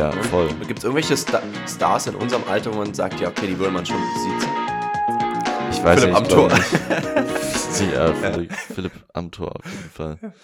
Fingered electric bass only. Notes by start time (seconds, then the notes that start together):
0.12 C#3
0.51 D#2
1.03 F2
1.43 G#2
1.55 B1
1.69 A#1
1.81 B1
2.21 B2
2.59 C#2
2.86 C#2
3.12 D#2
3.52 C#2
3.64 F#1
3.78 G#1
3.90 A#1
4.30 A#1
4.68 A#1
4.94 muted fingered electric bass stroke
5.08 A#2
5.34 A#1
5.60 C#2
5.73 B1
5.86 A#1
5.99 B1
6.38 B1
6.77 B1
7.03 muted fingered electric bass stroke
7.17 B2
7.43 C#2
7.69 D#2
7.81 A#1
7.95 B1
8.07 C#2